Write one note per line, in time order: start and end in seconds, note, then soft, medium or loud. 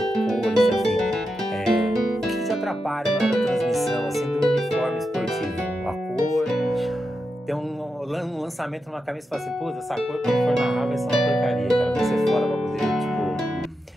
0.00 0.40 G4 medium
0.15 0.28 A3 medium
0.29 0.42 B3 medium
0.43 0.56 A3 medium
0.43 0.56 A4 medium
0.56 0.87 G3 medium
0.56 0.70 B4 loud
0.72 0.84 G4 medium
0.85 1.37 A4 medium
0.99 1.11 F#3 medium
1.13 1.25 E3 medium
1.26 1.39 F#3 medium
1.39 1.59 G3 medium
1.39 1.65 G4 medium
1.66 1.87 A3 medium
1.66 2.20 F4 medium
1.95 2.15 B3 medium
2.23 2.83 G3 medium
2.23 2.49 E4 medium
2.50 3.03 D4 medium
3.05 3.19 G3 medium
3.05 3.19 D5 medium
3.20 3.32 A3 medium
3.20 3.32 C#5 medium
3.32 3.46 G3 medium
3.32 3.84 B4 medium
3.47 3.59 F#3 medium
3.60 3.73 E3 medium
3.74 4.44 D3 medium
3.87 4.13 G4 medium
4.14 4.41 A4 medium
4.42 4.56 B4 medium
4.57 4.70 G4 medium
4.71 5.02 E3 medium
4.71 5.26 A4 medium
5.14 5.27 F#3 medium
5.27 5.42 E3 medium
5.27 5.42 G4 medium
5.43 5.57 G3 medium
5.43 5.58 E4 medium
5.58 6.25 F#3 medium
5.58 6.16 F#4 medium
6.18 6.49 A#4 medium
6.46 10.23 B2 soft
6.46 10.23 F#3 soft
6.46 10.24 D4 soft
6.46 9.94 B4 medium
9.33 9.95 F#4 medium
9.97 10.27 A4 medium
10.24 11.08 B2 medium
10.24 11.10 F#3 soft
10.24 11.11 B3 soft
10.24 10.56 B4 medium
10.57 11.11 C#5 medium
11.09 11.94 B2 medium
11.09 11.95 F#3 soft
11.09 11.95 B3 soft
11.09 11.68 D5 medium
11.70 11.98 B4 medium
11.95 12.77 D3 medium
11.95 12.78 F#3 soft
11.95 12.80 A3 soft
11.99 12.26 A4 medium
12.27 12.81 G4 medium
12.78 13.63 D3 medium
12.78 13.64 F#3 soft
12.78 13.65 A3 soft
12.78 13.37 F#4 medium
13.39 13.65 E4 medium